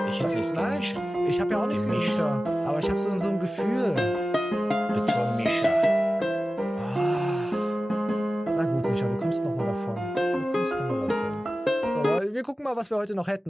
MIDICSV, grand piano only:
0, 0, Header, 1, 2, 480
1, 0, Start_track
1, 0, Key_signature, -4, "minor"
1, 0, Tempo, 375235
1, 1457, Time_signature, 4, 2, 24, 8
1, 15587, End_track
2, 0, Start_track
2, 0, Title_t, "Grand piano"
2, 0, Program_c, 0, 0
2, 0, Note_on_c, 0, 55, 83
2, 0, Note_on_c, 0, 67, 73
2, 0, Note_on_c, 0, 70, 73
2, 169, Note_off_c, 0, 55, 0
2, 171, Note_off_c, 0, 67, 0
2, 174, Note_off_c, 0, 70, 0
2, 254, Note_on_c, 0, 52, 84
2, 260, Note_on_c, 0, 76, 87
2, 261, Note_on_c, 0, 64, 73
2, 649, Note_off_c, 0, 52, 0
2, 652, Note_off_c, 0, 76, 0
2, 653, Note_off_c, 0, 64, 0
2, 739, Note_on_c, 0, 55, 70
2, 743, Note_on_c, 0, 67, 70
2, 747, Note_on_c, 0, 70, 71
2, 1132, Note_off_c, 0, 55, 0
2, 1134, Note_off_c, 0, 67, 0
2, 1137, Note_off_c, 0, 70, 0
2, 1219, Note_on_c, 0, 53, 91
2, 1224, Note_on_c, 0, 65, 86
2, 1226, Note_on_c, 0, 77, 83
2, 1415, Note_off_c, 0, 53, 0
2, 1418, Note_off_c, 0, 65, 0
2, 1419, Note_off_c, 0, 77, 0
2, 1453, Note_on_c, 0, 53, 86
2, 1460, Note_on_c, 0, 65, 84
2, 1463, Note_on_c, 0, 77, 87
2, 1849, Note_off_c, 0, 53, 0
2, 1853, Note_off_c, 0, 65, 0
2, 1854, Note_off_c, 0, 77, 0
2, 1936, Note_on_c, 0, 56, 75
2, 1939, Note_on_c, 0, 68, 68
2, 1943, Note_on_c, 0, 72, 78
2, 2330, Note_off_c, 0, 56, 0
2, 2332, Note_off_c, 0, 68, 0
2, 2335, Note_off_c, 0, 72, 0
2, 2415, Note_on_c, 0, 56, 79
2, 2415, Note_on_c, 0, 68, 75
2, 2419, Note_on_c, 0, 72, 80
2, 2613, Note_off_c, 0, 56, 0
2, 2613, Note_off_c, 0, 68, 0
2, 2616, Note_off_c, 0, 72, 0
2, 2651, Note_on_c, 0, 56, 74
2, 2655, Note_on_c, 0, 68, 70
2, 2661, Note_on_c, 0, 72, 67
2, 3048, Note_off_c, 0, 56, 0
2, 3050, Note_off_c, 0, 68, 0
2, 3053, Note_off_c, 0, 72, 0
2, 3135, Note_on_c, 0, 52, 96
2, 3140, Note_on_c, 0, 64, 92
2, 3145, Note_on_c, 0, 76, 89
2, 3530, Note_off_c, 0, 52, 0
2, 3533, Note_off_c, 0, 64, 0
2, 3536, Note_off_c, 0, 76, 0
2, 3614, Note_on_c, 0, 55, 73
2, 3619, Note_on_c, 0, 67, 82
2, 3623, Note_on_c, 0, 70, 76
2, 4009, Note_off_c, 0, 55, 0
2, 4012, Note_off_c, 0, 67, 0
2, 4015, Note_off_c, 0, 70, 0
2, 4093, Note_on_c, 0, 52, 80
2, 4098, Note_on_c, 0, 64, 73
2, 4102, Note_on_c, 0, 76, 78
2, 4489, Note_off_c, 0, 52, 0
2, 4492, Note_off_c, 0, 64, 0
2, 4494, Note_off_c, 0, 76, 0
2, 4577, Note_on_c, 0, 55, 71
2, 4583, Note_on_c, 0, 67, 69
2, 4585, Note_on_c, 0, 70, 72
2, 4971, Note_off_c, 0, 55, 0
2, 4975, Note_off_c, 0, 67, 0
2, 4976, Note_off_c, 0, 70, 0
2, 5056, Note_on_c, 0, 53, 90
2, 5060, Note_on_c, 0, 65, 82
2, 5062, Note_on_c, 0, 77, 85
2, 5254, Note_off_c, 0, 53, 0
2, 5256, Note_off_c, 0, 65, 0
2, 5257, Note_off_c, 0, 77, 0
2, 5298, Note_on_c, 0, 53, 88
2, 5303, Note_on_c, 0, 65, 85
2, 5305, Note_on_c, 0, 77, 84
2, 5692, Note_off_c, 0, 53, 0
2, 5695, Note_off_c, 0, 65, 0
2, 5696, Note_off_c, 0, 77, 0
2, 5774, Note_on_c, 0, 56, 77
2, 5780, Note_on_c, 0, 68, 73
2, 5784, Note_on_c, 0, 72, 75
2, 6170, Note_off_c, 0, 56, 0
2, 6173, Note_off_c, 0, 68, 0
2, 6175, Note_off_c, 0, 72, 0
2, 6255, Note_on_c, 0, 56, 75
2, 6261, Note_on_c, 0, 68, 69
2, 6263, Note_on_c, 0, 72, 71
2, 6454, Note_off_c, 0, 56, 0
2, 6457, Note_off_c, 0, 68, 0
2, 6458, Note_off_c, 0, 72, 0
2, 6496, Note_on_c, 0, 56, 72
2, 6500, Note_on_c, 0, 68, 70
2, 6505, Note_on_c, 0, 72, 72
2, 6890, Note_off_c, 0, 56, 0
2, 6893, Note_off_c, 0, 68, 0
2, 6896, Note_off_c, 0, 72, 0
2, 6975, Note_on_c, 0, 52, 84
2, 6980, Note_on_c, 0, 64, 96
2, 6982, Note_on_c, 0, 76, 90
2, 7370, Note_off_c, 0, 52, 0
2, 7373, Note_off_c, 0, 64, 0
2, 7374, Note_off_c, 0, 76, 0
2, 7452, Note_on_c, 0, 55, 75
2, 7456, Note_on_c, 0, 67, 76
2, 7457, Note_on_c, 0, 70, 71
2, 7848, Note_off_c, 0, 55, 0
2, 7851, Note_off_c, 0, 67, 0
2, 7851, Note_off_c, 0, 70, 0
2, 7930, Note_on_c, 0, 52, 82
2, 7935, Note_on_c, 0, 64, 76
2, 7940, Note_on_c, 0, 76, 77
2, 8327, Note_off_c, 0, 52, 0
2, 8330, Note_off_c, 0, 64, 0
2, 8333, Note_off_c, 0, 76, 0
2, 8412, Note_on_c, 0, 55, 67
2, 8416, Note_on_c, 0, 67, 68
2, 8419, Note_on_c, 0, 70, 73
2, 8808, Note_off_c, 0, 55, 0
2, 8810, Note_off_c, 0, 67, 0
2, 8812, Note_off_c, 0, 70, 0
2, 8895, Note_on_c, 0, 53, 79
2, 8898, Note_on_c, 0, 65, 99
2, 8903, Note_on_c, 0, 77, 84
2, 9093, Note_off_c, 0, 53, 0
2, 9095, Note_off_c, 0, 65, 0
2, 9098, Note_off_c, 0, 77, 0
2, 9136, Note_on_c, 0, 53, 83
2, 9139, Note_on_c, 0, 65, 88
2, 9141, Note_on_c, 0, 77, 79
2, 9530, Note_off_c, 0, 53, 0
2, 9532, Note_off_c, 0, 65, 0
2, 9533, Note_off_c, 0, 77, 0
2, 9617, Note_on_c, 0, 56, 74
2, 9621, Note_on_c, 0, 68, 76
2, 9626, Note_on_c, 0, 72, 72
2, 10011, Note_off_c, 0, 56, 0
2, 10013, Note_off_c, 0, 68, 0
2, 10016, Note_off_c, 0, 72, 0
2, 10104, Note_on_c, 0, 56, 81
2, 10105, Note_on_c, 0, 68, 71
2, 10111, Note_on_c, 0, 72, 79
2, 10298, Note_off_c, 0, 56, 0
2, 10298, Note_off_c, 0, 68, 0
2, 10302, Note_off_c, 0, 72, 0
2, 10343, Note_on_c, 0, 56, 80
2, 10345, Note_on_c, 0, 68, 79
2, 10353, Note_on_c, 0, 72, 72
2, 10734, Note_off_c, 0, 56, 0
2, 10735, Note_off_c, 0, 68, 0
2, 10740, Note_off_c, 0, 72, 0
2, 10824, Note_on_c, 0, 52, 86
2, 10826, Note_on_c, 0, 64, 83
2, 10831, Note_on_c, 0, 76, 88
2, 11214, Note_off_c, 0, 52, 0
2, 11216, Note_off_c, 0, 64, 0
2, 11218, Note_off_c, 0, 76, 0
2, 11303, Note_on_c, 0, 55, 73
2, 11305, Note_on_c, 0, 67, 76
2, 11311, Note_on_c, 0, 70, 78
2, 11694, Note_off_c, 0, 55, 0
2, 11695, Note_off_c, 0, 67, 0
2, 11699, Note_off_c, 0, 70, 0
2, 11781, Note_on_c, 0, 52, 73
2, 11784, Note_on_c, 0, 64, 75
2, 11790, Note_on_c, 0, 76, 76
2, 12173, Note_off_c, 0, 52, 0
2, 12174, Note_off_c, 0, 64, 0
2, 12178, Note_off_c, 0, 76, 0
2, 12268, Note_on_c, 0, 55, 66
2, 12270, Note_on_c, 0, 67, 72
2, 12274, Note_on_c, 0, 70, 64
2, 12657, Note_off_c, 0, 55, 0
2, 12658, Note_off_c, 0, 67, 0
2, 12660, Note_off_c, 0, 70, 0
2, 12740, Note_on_c, 0, 53, 90
2, 12745, Note_on_c, 0, 65, 78
2, 12747, Note_on_c, 0, 77, 77
2, 12935, Note_off_c, 0, 53, 0
2, 12938, Note_off_c, 0, 65, 0
2, 12939, Note_off_c, 0, 77, 0
2, 12981, Note_on_c, 0, 65, 81
2, 12982, Note_on_c, 0, 53, 81
2, 12987, Note_on_c, 0, 77, 76
2, 13176, Note_off_c, 0, 53, 0
2, 13176, Note_off_c, 0, 65, 0
2, 13179, Note_off_c, 0, 77, 0
2, 13215, Note_on_c, 0, 60, 68
2, 13217, Note_on_c, 0, 72, 79
2, 13224, Note_on_c, 0, 84, 69
2, 13609, Note_off_c, 0, 60, 0
2, 13610, Note_off_c, 0, 72, 0
2, 13614, Note_off_c, 0, 84, 0
2, 13695, Note_on_c, 0, 65, 70
2, 13697, Note_on_c, 0, 77, 65
2, 13703, Note_on_c, 0, 89, 68
2, 13892, Note_off_c, 0, 65, 0
2, 13894, Note_off_c, 0, 77, 0
2, 13897, Note_off_c, 0, 89, 0
2, 13934, Note_on_c, 0, 60, 71
2, 13938, Note_on_c, 0, 72, 74
2, 13941, Note_on_c, 0, 84, 75
2, 14131, Note_off_c, 0, 60, 0
2, 14134, Note_off_c, 0, 72, 0
2, 14136, Note_off_c, 0, 84, 0
2, 14173, Note_on_c, 0, 56, 63
2, 14180, Note_on_c, 0, 68, 66
2, 14182, Note_on_c, 0, 80, 69
2, 14568, Note_off_c, 0, 56, 0
2, 14571, Note_off_c, 0, 68, 0
2, 14573, Note_off_c, 0, 80, 0
2, 14650, Note_on_c, 0, 64, 68
2, 14650, Note_on_c, 0, 76, 71
2, 14656, Note_on_c, 0, 88, 71
2, 15046, Note_off_c, 0, 64, 0
2, 15046, Note_off_c, 0, 76, 0
2, 15049, Note_off_c, 0, 88, 0
2, 15128, Note_on_c, 0, 58, 84
2, 15134, Note_on_c, 0, 70, 78
2, 15137, Note_on_c, 0, 82, 85
2, 15524, Note_off_c, 0, 58, 0
2, 15528, Note_off_c, 0, 70, 0
2, 15530, Note_off_c, 0, 82, 0
2, 15587, End_track
0, 0, End_of_file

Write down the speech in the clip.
Ich habe nichts gegen Nein, Mischa. ich habe ja auch nichts Den gegen Mischa. Micha. Aber ich habe so, so ein Gefühl. Beton Mischa. Ah. Na gut, Micha, du kommst noch mal davon. Du kommst noch mal davon. So, weil wir gucken mal, was wir heute noch hätten.